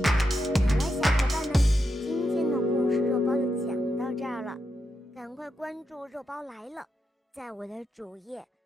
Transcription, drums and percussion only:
0.06 kick medium
0.06 clap loud
0.06 closed hi-hat medium
0.20 finger snap medium
0.20 clap soft
0.20 closed hi-hat medium
0.31 open hi-hat medium
0.45 closed hi-hat soft
0.55 finger snap medium
0.55 kick loud
0.55 closed hi-hat medium
0.55 high conga medium
0.69 clap soft
0.69 closed hi-hat soft
0.69 low conga medium
0.80 open hi-hat medium
1.05 kick medium
1.05 clap loud
1.05 closed hi-hat medium
1.19 finger snap medium
1.19 closed hi-hat medium
1.30 open hi-hat medium
1.44 closed hi-hat soft
1.55 kick loud
1.55 crash medium

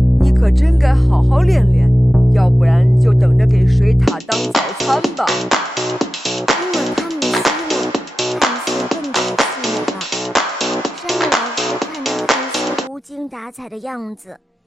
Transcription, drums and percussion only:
4.08 kick loud
4.08 closed hi-hat medium
4.20 closed hi-hat soft
4.32 open hi-hat loud
4.45 closed hi-hat soft
4.56 kick loud
4.56 clap loud
4.56 closed hi-hat medium
4.69 closed hi-hat soft
4.80 open hi-hat loud
4.93 closed hi-hat soft
5.04 kick loud
5.04 closed hi-hat medium
5.17 closed hi-hat soft
5.28 clap soft
5.28 open hi-hat loud
5.41 closed hi-hat soft
5.52 kick loud
5.52 clap loud
5.52 closed hi-hat medium
5.65 closed hi-hat soft
5.77 open hi-hat loud
5.90 closed hi-hat soft
6.01 kick loud
6.01 closed hi-hat medium
6.14 open hi-hat medium
6.25 open hi-hat loud
6.38 closed hi-hat soft
6.49 kick loud
6.49 clap loud
6.49 closed hi-hat medium
6.62 closed hi-hat soft
6.74 open hi-hat loud
6.86 closed hi-hat soft
6.98 kick loud
6.98 closed hi-hat medium
7.11 closed hi-hat soft
7.22 open hi-hat loud
7.35 clap soft
7.35 closed hi-hat soft
7.46 kick loud
7.46 clap loud
7.46 closed hi-hat medium
7.59 closed hi-hat soft
7.70 open hi-hat loud
7.83 closed hi-hat soft
7.95 kick loud
7.95 closed hi-hat medium
8.07 closed hi-hat soft
8.19 open hi-hat loud
8.32 closed hi-hat soft
8.43 kick loud
8.43 clap loud
8.43 closed hi-hat medium
8.56 closed hi-hat soft
8.67 open hi-hat loud
8.80 closed hi-hat soft
8.91 kick loud
8.91 closed hi-hat medium
9.04 closed hi-hat soft
9.15 clap soft
9.15 open hi-hat loud
9.28 closed hi-hat soft
9.40 kick loud
9.40 clap loud
9.40 closed hi-hat medium
9.53 closed hi-hat soft
9.64 open hi-hat loud
9.77 closed hi-hat soft
9.88 kick loud
9.88 closed hi-hat medium
10.01 open hi-hat medium
10.12 open hi-hat loud
10.25 closed hi-hat soft
10.36 kick loud
10.36 clap loud
10.36 closed hi-hat medium
10.49 closed hi-hat soft
10.61 open hi-hat loud
10.74 closed hi-hat soft
10.85 kick loud
10.85 closed hi-hat medium
10.98 closed hi-hat soft
11.09 open hi-hat loud
11.22 clap soft
11.22 closed hi-hat soft
11.33 kick loud
11.33 clap loud
11.33 closed hi-hat medium
11.46 closed hi-hat soft
11.57 open hi-hat loud
11.70 closed hi-hat soft
11.82 kick loud
11.82 closed hi-hat medium
11.95 closed hi-hat soft
12.06 open hi-hat loud
12.19 closed hi-hat soft
12.30 kick loud
12.30 clap loud
12.30 closed hi-hat medium
12.43 closed hi-hat soft
12.54 open hi-hat loud
12.67 closed hi-hat soft
12.78 kick loud
12.78 closed hi-hat medium

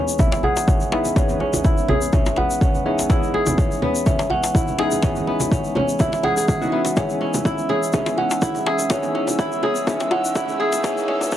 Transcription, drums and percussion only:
0.08 shaker medium
0.19 kick loud
0.19 high conga loud
0.19 shaker medium
0.32 muted conga medium
0.32 djembe slap loud
0.32 shaker soft
0.43 high conga medium
0.43 djembe bass medium
0.57 djembe slap medium
0.57 shaker medium
0.68 kick loud
0.68 muted conga soft
0.68 shaker medium
0.80 high conga medium
0.80 shaker soft
0.92 djembe slap loud
1.05 muted conga soft
1.05 shaker medium
1.16 kick loud
1.16 djembe slap loud
1.16 djembe tone medium
1.16 shaker medium
1.29 low conga medium
1.29 shaker soft
1.40 djembe tone medium
1.53 muted conga soft
1.53 high conga medium
1.53 djembe tone medium
1.53 shaker medium
1.64 kick loud
1.64 shaker medium
1.78 shaker soft
1.88 high conga loud
1.88 djembe bass medium
2.02 shaker medium
2.13 kick loud
2.13 djembe tone medium
2.13 high conga loud
2.13 shaker medium
2.26 muted conga medium
2.26 djembe slap loud
2.26 shaker soft
2.36 djembe slap medium
2.36 high conga medium
2.36 djembe tone medium
2.36 djembe bass medium
2.50 shaker medium
2.61 kick loud
2.61 shaker medium
2.75 high conga medium
2.75 shaker soft
2.99 muted conga soft
2.99 djembe slap medium
2.99 shaker medium
3.10 kick loud
3.10 djembe slap loud
3.10 djembe tone medium
3.10 shaker medium
3.23 shaker soft
3.34 djembe tone medium
3.46 muted conga soft
3.46 djembe tone medium
3.46 high conga medium
3.46 shaker medium
3.58 kick loud
3.58 shaker medium
3.71 shaker soft
3.82 muted conga soft
3.82 high conga loud
3.95 shaker medium
4.06 kick loud
4.06 high conga loud
4.06 shaker medium
4.19 djembe slap loud
4.19 muted conga medium
4.19 shaker soft
4.30 high conga medium
4.30 djembe bass medium
4.44 djembe slap loud
4.44 shaker medium
4.55 kick loud
4.55 muted conga soft
4.55 shaker medium
4.68 high conga medium
4.68 shaker soft
4.79 djembe slap loud
4.91 muted conga medium
4.91 shaker medium
5.02 kick loud
5.02 djembe slap loud
5.02 djembe tone medium
5.02 shaker medium
5.16 low conga medium
5.16 shaker soft
5.27 djembe tone medium
5.40 muted conga soft
5.40 high conga medium
5.40 djembe tone medium
5.40 shaker medium
5.52 kick loud
5.52 shaker medium
5.64 shaker soft
5.75 high conga loud
5.75 djembe bass medium
5.89 shaker medium
5.99 kick loud
5.99 djembe tone medium
5.99 high conga loud
5.99 shaker medium
6.12 muted conga soft
6.12 djembe slap medium
6.12 shaker soft
6.23 djembe slap medium
6.23 high conga medium
6.23 djembe tone medium
6.23 djembe bass medium
6.37 shaker medium
6.48 kick loud
6.48 muted conga soft
6.48 shaker medium
6.62 high conga medium
6.62 shaker soft
6.85 djembe slap medium
6.85 muted conga soft
6.85 shaker medium
6.96 kick loud
6.96 mid tom soft
6.96 djembe slap loud
6.96 djembe tone medium
6.96 shaker medium
7.09 shaker soft
7.21 djembe tone medium
7.34 muted conga soft
7.34 high conga medium
7.34 djembe tone medium
7.34 shaker medium
7.45 kick loud
7.45 mid tom soft
7.45 shaker medium
7.58 shaker soft
7.69 muted conga soft
7.69 high conga medium
7.83 shaker medium
7.93 kick loud
7.93 mid tom medium
7.93 high conga loud
7.93 shaker medium
8.06 djembe slap loud
8.06 muted conga soft
8.06 shaker soft
8.17 high conga medium
8.17 djembe bass medium
8.31 djembe slap loud
8.31 shaker medium
8.42 kick loud
8.42 mid tom medium
8.42 muted conga soft
8.42 shaker medium
8.55 high conga medium
8.55 shaker soft
8.66 djembe slap loud
8.79 muted conga medium
8.79 shaker medium
8.90 kick loud
8.90 mid tom medium
8.90 djembe slap loud
8.90 djembe tone medium
8.90 shaker medium
9.03 low conga medium
9.03 shaker soft
9.15 djembe tone medium
9.27 muted conga soft
9.27 high conga medium
9.27 djembe tone medium
9.27 shaker medium
9.39 kick loud
9.39 mid tom medium
9.39 shaker medium
9.52 shaker soft
9.63 high conga loud
9.63 djembe bass medium
9.75 shaker medium
9.87 kick loud
9.87 mid tom medium
9.87 high conga loud
9.87 djembe tone medium
9.87 shaker medium
10.00 muted conga soft
10.00 djembe slap medium
10.00 shaker soft
10.11 djembe slap medium
10.11 djembe tone medium
10.11 high conga medium
10.11 djembe bass loud
10.25 shaker medium
10.35 kick loud
10.35 mid tom medium
10.35 muted conga soft
10.35 shaker medium
10.48 high conga medium
10.48 shaker soft
10.72 muted conga medium
10.72 djembe slap medium
10.72 shaker medium
10.84 kick loud
10.84 mid tom medium
10.84 djembe slap medium
10.84 djembe tone medium
10.84 shaker medium
10.97 shaker soft
11.08 mid tom medium
11.08 djembe tone medium
11.21 muted conga soft
11.21 high conga medium
11.21 djembe tone medium
11.21 shaker medium
11.32 kick loud
11.32 mid tom medium
11.32 shaker medium

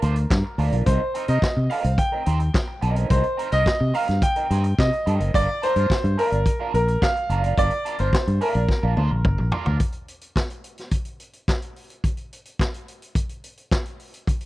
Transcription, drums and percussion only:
0.02 closed hi-hat medium
0.16 closed hi-hat soft
0.30 kick loud
0.30 snare loud
0.30 clap medium
0.59 open hi-hat medium
0.72 closed hi-hat soft
0.86 kick loud
0.86 closed hi-hat medium
1.15 closed hi-hat medium
1.28 closed hi-hat soft
1.42 kick loud
1.42 snare loud
1.42 clap medium
1.71 open hi-hat medium
1.84 closed hi-hat medium
1.98 kick loud
1.98 closed hi-hat medium
2.26 closed hi-hat medium
2.40 closed hi-hat soft
2.54 kick loud
2.54 snare loud
2.54 clap medium
2.82 closed hi-hat medium
2.96 closed hi-hat medium
3.10 kick loud
3.10 closed hi-hat medium
3.24 closed hi-hat soft
3.39 closed hi-hat medium
3.52 closed hi-hat medium
3.66 kick loud
3.66 snare loud
3.66 clap medium
3.94 open hi-hat medium
4.08 snare soft
4.08 closed hi-hat medium
4.22 kick loud
4.22 closed hi-hat medium
4.36 closed hi-hat soft
4.51 closed hi-hat medium
4.64 closed hi-hat soft
4.79 kick loud
4.79 snare loud
4.79 clap medium
4.93 closed hi-hat soft
5.07 closed hi-hat medium
5.20 closed hi-hat soft
5.34 kick loud
5.34 closed hi-hat medium
5.63 closed hi-hat medium
5.76 closed hi-hat soft
5.90 kick loud
5.90 snare loud
5.90 clap medium
6.04 closed hi-hat soft
6.19 open hi-hat medium
6.32 closed hi-hat soft
6.46 kick medium
6.46 closed hi-hat medium
6.74 closed hi-hat medium
6.88 closed hi-hat soft
7.02 kick loud
7.02 snare loud
7.02 clap medium
7.16 closed hi-hat soft
7.30 closed hi-hat soft
7.44 closed hi-hat medium
7.58 kick loud
7.58 closed hi-hat medium
7.71 closed hi-hat soft
7.86 closed hi-hat medium
7.99 closed hi-hat soft
8.13 kick loud
8.13 snare loud
8.13 clap medium
8.27 closed hi-hat soft
8.41 open hi-hat medium
8.55 closed hi-hat soft
8.69 kick medium
8.69 snare medium
8.97 high tom medium
9.25 kick loud
9.25 mid tom medium
9.38 mid tom medium
9.52 floor tom loud
9.66 floor tom loud
9.80 kick loud
9.80 closed hi-hat medium
9.92 closed hi-hat soft
10.08 closed hi-hat medium
10.21 closed hi-hat soft
10.36 kick medium
10.36 snare loud
10.36 clap medium
10.50 closed hi-hat soft
10.64 closed hi-hat medium
10.78 snare soft
10.78 closed hi-hat soft
10.91 kick loud
10.91 closed hi-hat medium
11.05 closed hi-hat soft
11.20 closed hi-hat medium
11.33 closed hi-hat soft
11.48 kick loud
11.48 snare loud
11.48 clap medium
11.62 closed hi-hat soft
11.76 open hi-hat soft
11.90 closed hi-hat soft
12.04 kick loud
12.04 closed hi-hat medium
12.17 closed hi-hat soft
12.33 closed hi-hat medium
12.45 closed hi-hat soft
12.59 kick medium
12.59 snare loud
12.59 clap medium
12.74 closed hi-hat soft
12.88 closed hi-hat medium
13.02 closed hi-hat medium
13.15 kick loud
13.15 closed hi-hat medium
13.29 closed hi-hat soft
13.44 closed hi-hat medium
13.57 closed hi-hat soft
13.71 kick loud
13.71 snare loud
13.71 clap medium
13.85 closed hi-hat soft
14.00 open hi-hat soft
14.14 closed hi-hat medium
14.27 kick loud
14.27 closed hi-hat medium
14.41 closed hi-hat soft

